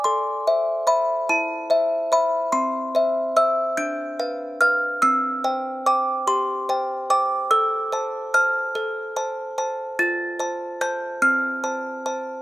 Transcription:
\new Staff \with { instrumentName = "Music box" } { \time 6/8 \key c \major \tempo 4. = 48 << { c'''4 b''8 a''4 b''8 | c'''4 e'''8 g'''4 f'''8 | e'''4 d'''8 c'''4 d'''8 | \key f \lydian e'''4 f'''2 |
a'''4 g'''8 f'''4 r8 | } \\ { a'8 <c'' e''>8 <c'' e''>8 e'8 <c'' e''>8 <c'' e''>8 | c'8 <c'' e''>8 <c'' e''>8 d'8 <b' f''>8 <b' f''>8 | c'8 <c'' g''>8 <c'' g''>8 g'8 <c'' g''>8 <c'' g''>8 | a'8 <c'' a''>8 <c'' a''>8 a'8 <c'' a''>8 <c'' a''>8 |
f'8 <c'' a''>8 <c'' a''>8 c'8 <c'' a''>8 <c'' a''>8 | } >> }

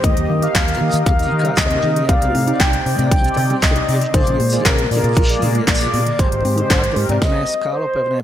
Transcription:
<<
  \new Staff \with { instrumentName = "Soft synth lead" } { \time 4/4 \key ees \major \tempo 4 = 117 ees''4 f''4 f''4 ees''4 | f''4 g''4 g''4 ees''4 | c''4 bes'8 bes'4 r8 d''4 | c''8. c''4 d''16 ees''4 c''4 | }
  \new Staff \with { instrumentName = "Analog polysynth" } { \time 4/4 \key ees \major <bes ees' g' ees''>8 r16 <bes ees' g' f''>8 r16 <bes ees' g' ees''>8 r16 <bes ees' g' ees''>8 r8 <bes ees' g' ees''>8 r16 | <c' ees' g' d''>8 r16 <c' ees' g' d''>8 r16 <c' ees' g' d''>8 r16 <c' ees' g' d''>8 r8 <c' ees' g' d''>8 r16 | <bes f' aes' d''>8 r16 <bes f' aes' d''>8 r16 <bes f' aes' d''>8 r16 <bes f' aes' d''>8 r8 <bes f' aes' d''>8 r16 | <aes ees' g' c''>8 r16 <aes ees' g' c''>8 r16 <aes ees' g' bes'>8 r2 | }
  \new Staff \with { instrumentName = "Analog synth pad" } { \time 4/4 \key ees \major << { <ees g' bes'>1 | c1 | bes1 | <c' g'>2 r2 | } \\ { ees'1 | c'1 | aes1~ | aes2 r2 | } >> }
  \new Staff \with { instrumentName = "Synth arpeggio sound" } { \time 4/4 \key ees \major ees16 r16 bes16 g'16 ees''16 ees16 r16 bes16 g'16 r16 ees16 g16 bes16 g'16 r16 ees16 | d16 r16 c'16 ees'16 d''16 d16 r16 c'16 ees'16 r16 d16 g16 c'16 ees'16 r16 d16 | d16 r16 bes16 f'16 d''16 d16 r16 bes16 f'16 r16 d16 aes16 bes16 f'16 r16 d16 | ees16 r16 c'16 g'16 r16 ees16 r16 c'16 r2 | }
  \new Staff \with { instrumentName = "Fingered electric bass" } { \clef bass \time 4/4 \key ees \major ees,16 ees,16 ees8 ees,8 ees16 ees16 ees,8 ees8 ees,8 ees8 | c,16 c,16 c8 c,8 c16 c16 c,8 c8 c,8 c8 | bes,,16 bes,,16 bes,8 bes,,8 bes,16 bes,16 bes,,8 bes,8 bes,,8 bes,8 | aes,,16 aes,,16 aes,8 aes,,8 aes,16 aes,16 r2 | }
  \new DrumStaff \with { instrumentName = "Drums" } \drummode { \time 4/4 <hh bd>16 hh8 hh16 <hc hh bd sn>16 hh8 hh16 <hh bd>16 hh8 hh16 <hc hh bd sn>16 hh8 hh16 | <hh bd>16 hh16 hho16 hh16 <hc hh bd sn>16 hh16 hho16 hh16 <hh bd>16 hh16 hho16 hh16 <hc hh bd sn>16 hh16 hho16 hh16 | <hh bd>16 hh16 hho16 hh16 <hc hh bd sn>16 hh16 hho16 hh16 <hh bd>16 hh16 hho16 hh16 <hc hh bd sn>16 hh16 hho16 hh16 | <hh bd>16 hh16 hho16 hh16 <hc hh bd sn>16 hh16 hho16 hh16 <bd sn>4 r4 | }
>>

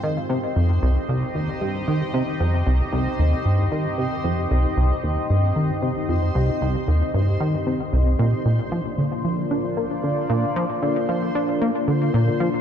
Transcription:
<<
  \new Staff \with { instrumentName = "Synth texture" } { \time 4/4 \key c \minor \tempo 4 = 114 <c'' c'''>1~ | <c'' c'''>1~ | <c'' c'''>1~ | <c'' c'''>1 |
<c'' c'''>1~ | <c'' c'''>1 | }
  \new Staff \with { instrumentName = "Analog synth pad" } { \time 4/4 \key c \minor <c' ees' g' ees''>1~ | <c' ees' g' ees''>1~ | <c' ees' g' ees''>1~ | <c' ees' g' ees''>1 |
<bes d' f' d''>1~ | <bes d' f' d''>1 | }
  \new Staff \with { instrumentName = "Analog synth bass" } { \clef bass \time 4/4 \key c \minor ees8 c8 f,8 c,8 c,8 ees,8 g,8 ees8 | c8 f,8 c,8 c,8 ees,8 g,8 ees8 c8 | f,8 c,8 c,8 ees,8 g,8 ees8 c8 f,8 | c,8 c,8 ees,8 g,8 ees8 c8 c,8 bes,8 |
bes,8 f8 d8 f8 d'8 bes8 d8 bes,8 | f8 d8 f8 d'8 bes8 d8 bes,8 f8 | }
>>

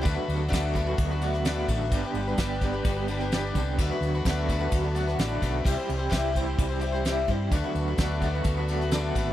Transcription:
<<
  \new Staff \with { instrumentName = "String section" } { \time 4/4 \key d \mixolydian \tempo 4 = 129 <b d' fis' a'>1 | <b d' g' b'>1 | <b d' fis' a'>1 | <c' e' g' c''>1 |
<b d' fis' a'>1 | }
  \new Staff \with { instrumentName = "Twelve-string acoustic guitar" } { \time 4/4 \key d \mixolydian <d a d' fis' b'>16 <d' fis' b'>8 <d' fis' b'>16 <d a d' fis' b'>8 <a d' fis' b'>16 <d' fis' b'>8 <d' fis' b'>16 <a d' fis' b'>16 <d' fis' b'>16 <d a d' fis' b'>8 <a d' fis' b'>16 <d' fis' b'>16 | <g d' g' b'>16 <d' g' b'>8 <d' g' b'>16 <g d' g' b'>8 <g d' g' b'>16 <d' g' b'>8 <d' g' b'>16 <g d' g' b'>16 <d' g' b'>16 <g d' g' b'>8 <g d' g' b'>8 | <d a d' fis' b'>16 <d' fis' b'>8 <d' fis' b'>16 <d a d' fis' b'>8 <a d' fis' b'>16 <d' fis' b'>8 <d' fis' b'>16 <a d' fis' b'>16 <d' fis' b'>16 <d a d' fis' b'>8 <a d' fis' b'>8 | <c e g c' e' c''>16 <g c' e' c''>8 <g c' e' c''>16 <c e g c' e' c''>8 <g c' e' c''>16 <g c' e' c''>8 <g c' e' c''>16 <g c' e' c''>16 <g c' e' c''>16 <c e g c' e' c''>8 <g c' e' c''>8 |
<d a d' fis' b'>16 <d' fis' b'>8 <d' fis' b'>16 <d a d' fis' b'>8 <a d' fis' b'>16 <d' fis' b'>8 <d' fis' b'>16 <a d' fis' b'>16 <d' fis' b'>16 <d a d' fis' b'>8 <a d' fis' b'>8 | }
  \new Staff \with { instrumentName = "Clean electric guitar" } { \time 4/4 \key d \mixolydian <d fis a b fis'>8 <a b fis'>8 <fis a b fis'>8 <d fis a b fis'>8 <fis a b fis'>8 <a b fis'>8 <d fis a b fis'>8 <a b>8 | <g, d g b d' g'>8 <g b d' g'>8 <g b d' g'>8 <g, d g b d' g'>8 <g b d' g'>8 <g b d' g'>8 <g, d g b d' g'>8 <g b d' g'>8 | <d fis a b fis'>8 <a b fis'>8 <fis a b fis'>8 <d fis a b fis'>8 <fis a b fis'>8 <a b fis'>8 <d fis a b fis'>8 <a b fis'>8 | <c e g e' g'>8 <g e' g'>8 <e g e' g'>8 <c e g e' g'>8 <e g e' g'>8 <g e' g'>8 <c e g e' g'>8 <g e' g'>8 |
<d fis a b fis'>8 <a b fis'>8 <fis a b fis'>8 <d fis a b fis'>8 <fis a b fis'>8 <a b fis'>8 <d fis a b fis'>8 <a b fis'>8 | }
  \new Staff \with { instrumentName = "Fingered electric bass" } { \clef bass \time 4/4 \key d \mixolydian d,16 r16 d,8 d,4 d,4. a,,8 | g,,16 r16 g,,8 g,,4 g,,4. c,8 | d,16 r16 d,8 d,4 d,4 a,,8 b,,8 | c,16 r16 c,8 c,4 c,4. g,8 |
d,16 r16 d,8 d,4 d,4. gis,,8 | }
  \new DrumStaff \with { instrumentName = "Drums" } \drummode { \time 4/4 <bd cymr>8 cymr8 <bd cymr sn>8 <bd cymr>8 <bd cymr>8 cymr16 sn16 <cymr sn>8 <bd cymr>8 | <bd cymr>8 cymr8 <bd cymr sn>8 <bd cymr>8 <bd cymr>8 cymr16 sn16 <cymr sn>8 <bd cymr>8 | <bd cymr>8 cymr8 <bd cymr sn>8 <bd cymr>8 <bd cymr>8 cymr16 sn16 <cymr sn>8 <bd cymr>8 | <cymc bd>8 cymr8 <bd cymr sn>8 <bd cymr>8 <bd cymr>8 cymr16 sn16 <cymr sn>8 <bd cymr>8 |
<bd cymr>8 cymr8 <bd cymr sn>8 <bd cymr>8 <bd cymr>8 cymr16 sn16 <cymr sn>8 <bd cymr>8 | }
>>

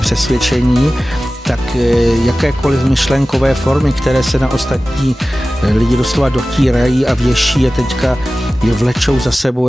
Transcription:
<<
  \new Staff \with { instrumentName = "Analog synth lead" } { \time 4/4 \key b \phrygian \tempo 4 = 128 b''8. b''8. dis'''8 r16 b''16 r8. a''16 r8 | b''8. b''8. e'''8 r16 b''16 r8. e'''8. | c'''8. c'''8. dis'''8 r16 e'''16 r8. dis'''8. | c'''8. c'''8. e'''8 r16 fis'''16 r8. e'''8. |
b''8. b''8. dis'''8 r16 b''16 r8. a''16 r8 | }
  \new Staff \with { instrumentName = "Supersaw synth" } { \time 4/4 \key b \phrygian <fis b dis' fis' b'>8. <fis b dis' fis' b'>8. <fis b dis' fis' dis''>8 r16 <fis b dis' fis' b'>16 r8. <fis b dis' fis' a'>16 r8 | <g b e' g' b'>8. <g b e' g' b'>8. <g b e' g' e''>8 r16 <g b e' g' b'>16 r8. <g b e' g' e''>8. | <g c' e' g' c''>8. <g c' e' g' c''>8. <g c' e' g' dis''>8 r16 <g c' e' g' e''>16 r8. <g c' e' g' dis''>8. | <a c' e' a' c''>8. <a c' e' a' c''>8. <a c' e' a' e''>8 r16 <a c' e' a' fis''>16 r8. <a c' e' a' e''>8. |
<fis b dis' fis' b'>8. <fis b dis' fis' b'>8. <fis b dis' fis' dis''>8 r16 <fis b dis' fis' b'>16 r8. <fis b dis' fis' a'>16 r8 | }
  \new Staff \with { instrumentName = "Detuned saw bass" } { \clef bass \time 4/4 \key b \phrygian b,,8. b,,8. b,,8. b,,16 r8. b,,8. | r8. e,8. e,8. e,16 r8. e,8. | c,8. c,8. c,8. c,16 r8. c,8. | a,,8. a,,8. a,,8. a,,16 r8. a,,8. |
r8. b,,8. b,,8. b,,16 r8. b,,8. | }
  \new DrumStaff \with { instrumentName = "Drums" } \drummode { \time 4/4 <hh bd>16 hh16 <hho cymr>16 hh16 <hc hh bd>16 hh16 <hho cymr>16 hh16 <hh bd>16 hh16 <hho cymr>16 hh16 <hc hh bd>16 hh16 <hho cymr>16 hh16 | <cymc hh bd>16 hh16 <hho cymr>16 hh16 <hc hh bd>16 hh16 <hho cymr>16 hh16 <hh bd>16 hh16 <hho cymr>16 hh16 <hc hh bd>16 hh16 <hho cymr>16 hh16 | <hh bd>16 hh16 <hho cymr>16 hh16 <hc hh bd>16 hh16 <hho cymr>16 hh16 <hh bd>16 hh16 <hho cymr>16 hh16 <hc hh bd>16 hh16 <hho cymr>16 hh16 | <hh bd>16 hh16 <hho cymr>16 hh16 <hc hh bd>16 hh16 <hho cymr>16 hh16 <hh bd>16 hh16 <hho cymr>16 hh16 <hc hh bd>16 hh16 <hho cymr>16 hh16 |
<hh bd>16 hh16 <hho cymr>16 hh16 <hc hh bd>16 hh16 <hho cymr>16 hh16 <hh bd>16 hh16 <hho cymr>16 hh16 <hc hh bd>16 hh16 <hho cymr>16 hh16 | }
>>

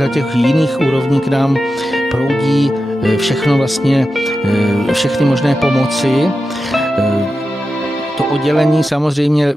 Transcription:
<<
  \new Staff \with { instrumentName = "Electric slide guitar" } { \time 6/8 \key bes \lydian \tempo 4. = 54 bes'8 c''8 a'4 bes'8 bes'8 | a'4 g'8 a'4 bes'8~ | bes'8 c''4 d''4. | e''2 r4 | }
  \new Staff \with { instrumentName = "Clean electric guitar" } { \time 6/8 \key bes \lydian <bes c' f' bes'>8 <bes c' f' bes'>16 <c' f' bes'>8 <c' f' bes'>16 <bes c' f'>8 <bes c' f' bes'>16 <c' f' bes'>8 <c' f' bes'>16 | <a c' f' a'>8 <a c' f' a'>16 <c' f' a'>8 <c' f' a'>16 <a c' f' a'>8 <a c' f' a'>16 <c' f' a'>8 <c' f' a'>16 | <bes, d f bes d' bes'>8 <f bes d' bes'>16 <f bes d' bes'>8 <f bes d' bes'>16 <bes, d f bes d' bes'>8 <f bes d' bes'>16 <f bes d' bes'>8 <f bes d' bes'>16 | <c g c' e' c''>8 <g c' e' c''>16 <c' e' c''>8 <c' e' c''>16 <c g c' e' c''>8 <g c' e' c''>16 <c' e' c''>8 <c' e' c''>16 | }
  \new Staff \with { instrumentName = "String section" } { \time 6/8 \key bes \lydian r2. | r2. | <bes d' f'>2. | <g c' e'>2. | }
  \new Staff \with { instrumentName = "Upright piano" } { \time 6/8 \key bes \lydian bes,8 c'8 f8 c'8 f'8 c'8 | a,8 a8 f4 c'4 | bes,8 bes8 f8 bes8 d'8 bes8 | c8 e'8 g8 e'8 <g' g''>8 <e' e''>8 | }
>>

